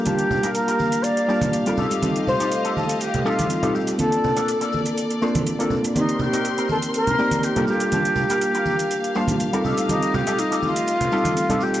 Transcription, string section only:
\new Staff \with { instrumentName = "String section" } { \time 4/4 \key g \minor \tempo 4 = 122 << { f''1~ | f''1 | d''1 | c'''2.~ c'''8 f''8~ |
f''1~ | f''1 | } \\ { <bes g'>2.~ <bes g'>8 <a ees''>8~ | <a ees''>1 | <bes a'>1 | <c' bes'>2.~ <c' bes'>8 <bes g'>8~ |
<bes g'>2.~ <bes g'>8 <a ees''>8~ | <a ees''>1 | } >> }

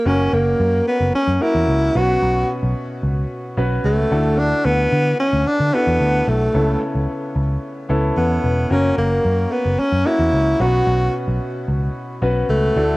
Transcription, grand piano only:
\new Staff \with { instrumentName = "Grand piano" } { \time 4/4 \key b \minor \tempo 4 = 111 <ais cis' fis' ais'>4. r4 <ais cis' fis' ais'>4 <b, b cis' fis' b'>8~ | <b, b cis' fis' b'>4 r4. <b cis' fis' b'>4 <d d' e' fis' a'>8~ | <d d' e' fis' a'>4 r4. <d' e' fis' a'>4 r8 | <cis b cis' e' a'>4. r4 <b cis' e' a'>4 r8 |
<ais cis' fis' ais'>4. r4 <ais cis' fis' cis''>4 <b, b cis' fis' b'>8~ | <b, b cis' fis' b'>4 r4. <b cis' fis' b'>4 <d d' e' fis' a'>8 | }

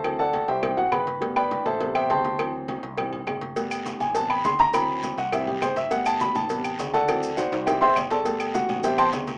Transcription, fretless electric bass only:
\new Staff \with { instrumentName = "Fretless electric bass" } { \clef bass \time 4/4 \key g \major \tempo 4 = 204 d,4. c,4 a,,8 g,,4~ | g,,4. a,,4. d,4~ | d,4. c,4. g,,4~ | g,,4. a,,4. d,4~ |
d,4. c,4. g,,4~ | g,,4. a,,4. d,4~ | d,4. c,4 a,,8 g,,4~ | g,,4. a,,4. d,4 | }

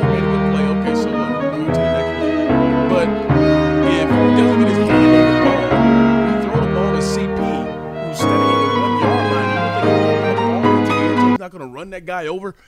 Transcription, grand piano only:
\new Staff \with { instrumentName = "Grand piano" } { \time 6/8 \key gis \minor \tempo 4. = 74 dis,4. <ais dis' ais'>4. | <e, b e' gis'>4. <cis, cis' e' a'>4. | <dis, cis' dis' g'>4. <gis, b dis' gis'>4. | <b,, b dis' fis'>4. <cis, gis cis' e'>4. |
dis,4. <g ais dis'>4. | <gis, gis b dis'>4. <gis, ais d' gis'>4. | <gis, ais dis' g'>4. <gis, b dis' gis'>4. | }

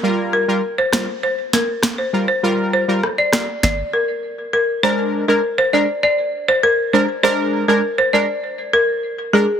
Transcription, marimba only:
\new Staff \with { instrumentName = "Marimba" } { \time 4/4 \key bes \mixolydian \tempo 4 = 100 r8 bes'16 r8 c''16 c''16 r16 c''16 r16 bes'16 r8 c''16 r16 c''16 | r8 c''16 r8 d''16 d''16 r16 d''16 r16 bes'16 r8. bes'16 r16 | c''16 r8 bes'16 r16 c''16 d''16 r16 d''16 r8 c''16 bes'16 r16 c''16 r16 | c''16 r8 bes'16 r16 c''16 d''16 r8. bes'16 r8. aes'16 r16 | }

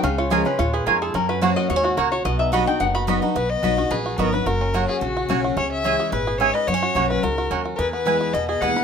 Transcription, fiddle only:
\new Staff \with { instrumentName = "Fiddle" } { \time 4/4 \key b \major \tempo 4 = 217 r1 | r1 | r1 | b'8 dis''4. gis'4 ais'8 b'8 |
ais'4. gis'8 fis'4. r8 | cis''8 e''4. b'4 cis''8 dis''8 | cis''4. b'8 ais'4. r16. ais'32 | b'8 b'4. dis''8 dis''8 fis''4 | }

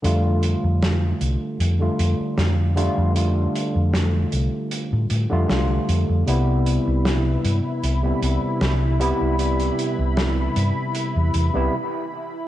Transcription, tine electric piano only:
\new Staff \with { instrumentName = "Tine electric piano" } { \clef bass \time 4/4 \key f \lydian \tempo 4 = 77 <d g a f'>2~ <d g a f'>16 <d g a f'>4~ <d g a f'>16 <d g a f'>8 | <d g a f'>2~ <d g a f'>8. <d g a f'>4~ <d g a f'>16 | <c g b e'>2~ <c g b e'>16 <c g b e'>4~ <c g b e'>16 <c g b e'>8 | <c g b e'>2~ <c g b e'>8. <c g b e'>16 r4 | }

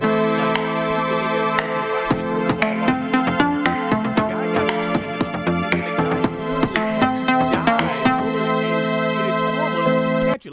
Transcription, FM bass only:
\new Staff \with { instrumentName = "FM bass" } { \clef bass \time 4/4 \key a \phrygian \tempo 4 = 116 r1 | f,,8 r16 f,,16 r8 g,,8 r16 f,,16 f,8 f,16 r16 c,16 c,16 | f,,8 r16 f,,16 r8 g,,8 r16 f,,16 f,8 f,16 r16 e,,16 f,,16 | e,,8 r16 e,,16 r8 a,,8 r16 e,,16 e,8 e,16 r16 c,16 f,,16 |
r1 | }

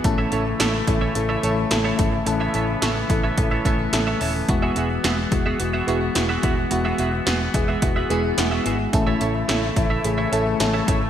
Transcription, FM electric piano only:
\new Staff \with { instrumentName = "FM electric piano" } { \time 4/4 \key a \lydian \tempo 4 = 108 << { r1 | r2. e''4 | r1 | r1 |
r1 | } \\ { <a cis' e' a'>8 <a cis' e' a'>8 <a cis' e' a'>8 <a cis' e' a'>8 <a cis' e' a'>8 <a cis' e' a'>8 <a cis' e' a'>8 <a cis' e' a'>8 | <a cis' e' a'>8 <a cis' e' a'>8 <a cis' e' a'>8 <a cis' e' a'>8 <a cis' e' a'>8 <a cis' e' a'>8 <a cis' e' a'>8 <a cis' e' a'>8 | <gis b e' fis'>8 <gis b e' gis'>8 <gis b e' fis'>8 <gis b e' fis'>8 <gis b e' fis'>8 <gis b e' fis'>8 <gis b e' fis'>8 <gis b e' fis'>8 | <gis b e' fis'>8 <gis b e' fis'>8 <gis b e' fis'>8 <gis b e' gis'>8 <gis b e' fis'>8 <gis b e' gis'>8 <gis b e' fis'>8 <gis b e' gis'>8 |
<a cis' e' a'>8 <a cis' e' a'>8 <a cis' e' a'>8 <a cis' e' a'>8 <a cis' e' gis'>8 <a cis' e' a'>8 <a cis' e' a'>8 <a cis' e' a'>8 | } >> }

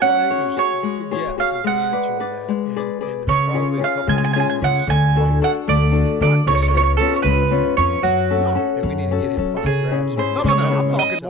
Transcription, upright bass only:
\new Staff \with { instrumentName = "Upright bass" } { \clef bass \time 6/8 \key fis \minor \tempo 4. = 75 r2. | r2. | cis4. cis4 cis8 | d,4. d,4 d8 |
cis,4. cis,4 eis,8 | fis,4. fis,4 fis8 | \key cis \minor cis4 gis,8 cis4. | }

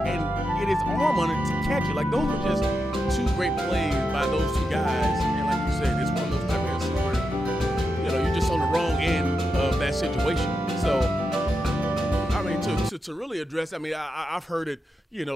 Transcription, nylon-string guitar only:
\new Staff \with { instrumentName = "Nylon-string guitar" } { \time 4/4 \key g \mixolydian \tempo 4 = 93 << { <f b d'>16 r16 <f b d'>8 r16 <f b d'>8. <f b d'>8 <f b d'>8. <f b d'>8 <g b e'>16~ | <g b e'>8 <g e'>8 r16 <g b e'>8. <g a e'>16 r16 <g a e'>8 r16 <g a e'>8 <f a d'>16~ | <f a d'>8 <f a d'>8 r16 <f a d'>8. <b d' g'>16 r16 <b d' g'>8 r16 <b d' g'>8 <a c' g'>16~ | <a c' g'>16 <a c' g'>8 <a c' g'>8. <a c' g'>8 <c' d' a'>8 r16 <c' d' a'>8. <c' d' a'>8 |
<f b d'>16 r16 <f b d'>8 r16 <f b d'>8. <f b d'>16 r16 <f b d'>8. <f b d'>8 <g c' e'>16 | } \\ { g,4 d4 g,4 d4 | c4 g,4 c4 c4 | d4 a,4 e4 b,4 | e4 e4 f4 c4 |
g,4 d4 g,4 d4 | } >> }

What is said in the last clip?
and get his arm on it to catch it. Like those are just two great plays by those two guys. And like you said, it's one of those type of instances where, you know, you're just on the wrong end of that situation. Mm-hmm. So I, I mean, to, to, to really address, I mean, I, I've heard it, you know,